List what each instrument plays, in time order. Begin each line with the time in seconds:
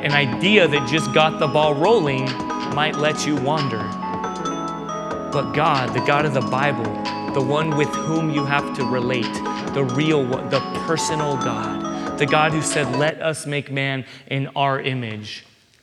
Already playing: 808-style bass G#2, tine electric piano D#3 G#3 B3 D#4, clean electric guitar G#3 D#4 G#4 G#5, ambient pad B3 G#4 D#5
0.11 clean electric guitar G#3, synth bell B5, clap
0.32 808-style bass G#2, clean electric guitar D#4, kick
0.44 closed hi-hat
0.54 808-style bass D#3, clean electric guitar B5
0.66 808-style bass B1, kick
0.75 808-style bass D#2, clean electric guitar G#5, synth bell D#6, cross-stick
0.88 closed hi-hat
0.97 clean electric guitar G#3, synth bell D#6, closed hi-hat
1.19 clean electric guitar D#4, closed hi-hat
1.41 clean electric guitar G#5, synth bell C#6
1.63 808-style bass G#1, clean electric guitar G#4, kick, cross-stick, closed hi-hat
1.84 808-style bass G#2, clean electric guitar G#3, synth bell B5, closed hi-hat
1.96 808-style bass G#1
2.06 808-style bass G#1, clean electric guitar D#4, kick
2.18 closed hi-hat
2.28 clean electric guitar B5, clap
2.40 808-style bass G#1, kick, closed hi-hat
2.50 clean electric guitar G#5, synth bell D#6, cross-stick, open hi-hat
2.61 808-style bass D#3, clap
2.66 tine electric piano F#3 A3
2.72 808-style bass F#1, clean electric guitar F#3, ambient pad C#4 A4 F#5, tine electric piano C#4, kick, closed hi-hat
2.78 tine electric piano F#4
2.93 clean electric guitar C#4, synth bell D#6, closed hi-hat
2.99 closed hi-hat
3.05 closed hi-hat
3.10 closed hi-hat
3.15 808-style bass A2, clean electric guitar F#5, closed hi-hat
3.27 808-style bass F#1
3.37 808-style bass E1, clean electric guitar F#4, kick, cross-stick, closed hi-hat
3.58 808-style bass A1, clean electric guitar F#3, synth bell C#6, clap
3.70 808-style bass E1
3.80 808-style bass F#1, clean electric guitar C#4, kick
3.92 closed hi-hat
4.02 808-style bass F#2, clean electric guitar A5
4.14 808-style bass F#1, kick
4.24 808-style bass C#2, clean electric guitar F#5, synth bell E6, cross-stick
4.36 tine electric piano E3, closed hi-hat
4.43 tine electric piano G#3 C#4, clean electric guitar C#4, ambient pad E4 C#5, synth bell E6, closed hi-hat
4.51 tine electric piano E4
4.68 clean electric guitar E4, closed hi-hat
4.89 clean electric guitar D#5, synth bell D#6
5.11 808-style bass E2, clean electric guitar C#5, kick, cross-stick, closed hi-hat
5.32 clean electric guitar C#4, synth bell C#6, closed hi-hat
5.54 808-style bass C#2, clean electric guitar E4, kick
5.66 closed hi-hat
5.76 clean electric guitar E5, clap
5.88 808-style bass C#3, kick, closed hi-hat
5.98 clean electric guitar D#5, synth bell B5, cross-stick, closed hi-hat, open hi-hat
6.05 closed hi-hat
6.12 tine electric piano D#3, closed hi-hat
6.17 808-style bass G#1, tine electric piano G#3 B3, clean electric guitar G#3, ambient pad B3 G#4, kick, closed hi-hat
6.25 tine electric piano D#4, closed hi-hat
6.34 closed hi-hat
6.41 clean electric guitar D#4, synth bell C#6, closed hi-hat
6.47 closed hi-hat
6.53 808-style bass G#2, closed hi-hat
6.58 closed hi-hat
6.63 clean electric guitar G#5, closed hi-hat
6.85 808-style bass G#2, clean electric guitar G#4, kick, cross-stick, closed hi-hat
7.06 clean electric guitar G#3, synth bell B5, clap
7.28 808-style bass G#2, clean electric guitar D#4, kick
7.40 closed hi-hat
7.50 808-style bass D#3, clean electric guitar B5
7.61 808-style bass B1, kick
7.71 808-style bass D#2, clean electric guitar G#5, synth bell D#6, cross-stick
7.83 closed hi-hat
7.93 clean electric guitar G#3, synth bell D#6, closed hi-hat
8.15 clean electric guitar D#4, closed hi-hat
8.37 clean electric guitar G#5, synth bell C#6
8.58 808-style bass G#1, clean electric guitar G#4, kick, cross-stick, closed hi-hat
8.80 808-style bass G#2, clean electric guitar G#3, synth bell B5, closed hi-hat
8.92 808-style bass G#1
9.02 808-style bass G#1, clean electric guitar D#4, kick
9.14 closed hi-hat
9.24 clean electric guitar B5, clap
9.35 808-style bass G#1, kick, closed hi-hat
9.46 clean electric guitar G#5, synth bell D#6, cross-stick, open hi-hat
9.57 808-style bass D#3, clap
9.61 tine electric piano F#3 A3
9.67 808-style bass F#1, clean electric guitar F#3, ambient pad C#4 A4 F#5, tine electric piano C#4, kick, closed hi-hat
9.73 tine electric piano F#4
9.89 clean electric guitar C#4, synth bell D#6, closed hi-hat
9.95 closed hi-hat
10.01 closed hi-hat
10.06 closed hi-hat
10.11 808-style bass A2, clean electric guitar F#5, closed hi-hat
10.22 808-style bass F#1
10.33 808-style bass E1, clean electric guitar F#4, kick, cross-stick, closed hi-hat
10.54 808-style bass A1, clean electric guitar F#3, synth bell C#6, clap
10.66 808-style bass E1
10.76 808-style bass F#1, clean electric guitar C#4, kick
10.88 closed hi-hat
10.98 808-style bass F#2, clean electric guitar A5
11.09 808-style bass F#1, kick
11.19 808-style bass C#2, clean electric guitar F#5, synth bell E6, cross-stick
11.31 tine electric piano E3, closed hi-hat
11.39 tine electric piano G#3 C#4, ambient pad C#4 E4 C#5, clean electric guitar C#4, synth bell E6, closed hi-hat
11.47 tine electric piano E4
11.64 clean electric guitar E4, closed hi-hat
11.84 clean electric guitar D#5, synth bell D#6
12.06 808-style bass E2, clean electric guitar C#5, kick, cross-stick, closed hi-hat
12.28 clean electric guitar C#4, synth bell C#6, closed hi-hat
12.50 808-style bass C#2, clean electric guitar E4, kick
12.62 closed hi-hat
12.72 clean electric guitar E5, clap
12.83 808-style bass C#3, kick, closed hi-hat
12.93 clean electric guitar D#5, synth bell B5, cross-stick, closed hi-hat, open hi-hat
13.01 closed hi-hat